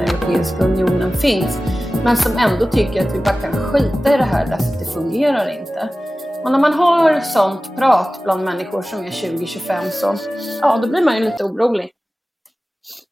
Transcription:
Already playing: C#2 C#3 D#3 F#3 G#3 A#3 F4 F#4 G#4 C#5 F5 F#5
0.08 C#6, kick, clap, shaker
0.22 D#3 A#3 F4 F#4 G#4 C#5, cross-stick, high conga, shaker
0.35 D#2, cross-stick, shaker
0.48 shaker
0.61 B1 B2 D3 A3 D4 E4 C#5, kick, low conga, shaker
0.75 shaker
0.87 B1 B2 A3 D4 E4 C#5, cross-stick, high conga, shaker
1.01 shaker
1.14 kick, shaker
1.28 shaker
1.41 A1 B2 A3 D4 E4 F#4, high conga, shaker
1.55 high conga, shaker
1.67 kick, low conga, shaker
1.81 high conga, shaker
1.94 A1 B2 A3 D4 E4 C#5, high conga, shaker
2.08 cross-stick, shaker
2.20 A5, kick, clap, shaker
2.34 G#5, high conga, shaker
2.47 G#1 E5, cross-stick, shaker
2.60 D5, shaker
2.73 A#1 A#2 C#3 G#3 C#4 D#4 C5, kick, low conga, shaker
2.88 shaker
3.00 A#1 A#2 G#3 C#4 D#4 C5, high conga, shaker
3.14 shaker
3.27 kick, clap, shaker
3.40 shaker
3.53 F#1 A#2 G#3 C#4 D#4 C5, high conga, low conga, shaker
3.67 high conga, shaker
3.79 G#1, kick, low conga, shaker
3.93 A#1, high conga, shaker
4.06 A#2 G#3 C#4 D#4 G#4, cross-stick, high conga, shaker
4.20 A#1, shaker
4.33 G#1 F5, kick, high tom, shaker
4.47 mid tom, high conga, shaker
4.59 A#1 D#5, mid tom, open hi-hat, shaker
4.73 C5, floor tom, shaker
4.85 D#3 F#3 A#3 C#4 D#4 F4 F#4 G#4 B4 C#5, shaker
4.94 C#5
5.00 shaker
5.12 shaker
5.26 shaker
5.39 D#5, shaker
5.53 shaker
5.66 C#5, shaker
5.80 shaker
5.92 D#5, shaker
6.06 shaker
6.19 D#5, shaker
6.33 shaker
6.46 shaker
6.59 shaker
6.72 shaker
6.85 shaker
6.98 D#3 A#3 D#4 F#4 G#4 C#5 D#5 F#5, shaker
7.12 shaker
7.25 shaker
7.39 shaker
7.51 shaker
7.65 shaker
7.78 D#5, shaker
7.92 shaker
8.04 F5, shaker
8.18 shaker
8.31 F#5, shaker
8.46 shaker
8.58 G#5, shaker
8.71 F#5, shaker
8.84 G#5 A#5, shaker
8.98 F5, shaker
9.10 B2 A3 B3 D4 E4 A4 B4 D5, shaker
9.25 shaker
9.37 shaker
9.51 shaker
9.64 D5, shaker
9.77 shaker
9.90 C#5, shaker
10.04 shaker
10.17 D5, shaker
10.31 shaker
10.44 D5, shaker
10.58 shaker
10.70 shaker
10.83 shaker
10.97 shaker
11.10 shaker
11.23 A#2 G#3 A#3 C#4 D#4 G#4 A#4 C5 F5, shaker

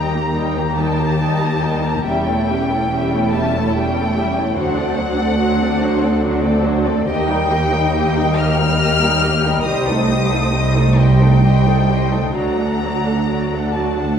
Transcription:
Already playing: D#2 G3 D#4 A#4 G5 A#5
0.11 A#3 G4
0.15 G4 A#5
0.33 G3 D#4 A#4 G5
0.56 A#3 G4 A#5
0.77 G3 D#4 A#4 G5 A5
0.99 A#3 G4 A#5
1.19 G3 D#4 A#4 G5
1.39 A#3 G4 A#5
1.62 G3 D#4 A#4 G5
1.83 A#3 G4 A#5
2.04 E1 E2 G3 C#4 G4 E5 G5
2.26 A3 E4 A4 C#5
2.47 G3 C#4 G4 E5
2.69 A3 E4 A4 C#5
2.91 G3 C#4 G4 E5
3.11 A3 E4 A4 C#5
3.33 G3 C#4 G4 E5 A5
3.55 A3 E4 A4 C#5
3.75 G3 C#4 G4 E5 G5
3.95 A3 A4 C#5
3.99 E4
4.15 G3 C#4 G4 E5
4.36 A3 E4 A4 C#5
4.54 D2 F#4 C5 F#5
4.59 D2 F#3 D4
4.77 A3 C4 A4 D5
4.96 F#3 D4 F#4 C5
5.18 A3 C4 A4 D5
5.39 F#3 D4 F#4 C5
5.61 A3 C4 A4 D5
5.81 F#3 D4 F#4 C5
6.02 A3 C4 A4 D5
6.22 F#3 D4 F#4 C5
6.43 A3 C4 A4 D5
6.63 F#3 D4 F#4 C5
6.85 A3 C4 A4 D5
7.06 D#2 A#3 G4 D#5 G5
7.27 G3 D#4 A#4 G5
7.50 A#3 G4 D#5
7.72 G3 D#4 A#4 G5
7.94 A#3 G4 D#5
8.14 G3 D#4 A#4 G5
8.36 A#3 G4 D#5 F6
8.56 G3 A#4 G5
8.61 D#4
8.77 A#3 G4 D#5
9.01 G3 D#4 A#4 G5
9.20 A#3 G4 D#5
9.43 G3 D#4 A#4 G5
9.64 C2 G3 G4 C5 D#5 D#6
9.87 A3 D#4 A4 C5
10.07 G3 G4 C5 D#5
10.30 A3 D#4 A4 C5
10.53 G3 G4 C5 D#5
10.74 A3 D#4 A4 C5
10.98 G3 G4 C5 D#5 G5
11.20 A3 D#4 A4 C5
11.43 G3 G4 C5 D#5
11.65 A3 D#4 A4 C5
11.87 G3 G4
11.92 C5 D#5
12.10 A3 D#4 A4 C5
12.33 D2 F#3 F#4 D5 A#5
12.58 A3 D4 A4 F#5
12.82 F#3 F#4 D5
13.05 A3 D4 A4 F#5
13.28 F#3 F#4 D5
13.53 A3 D4 A4 F#5
13.72 F#3 F#4 D5 A5
13.97 A3 D4 A4 F#5

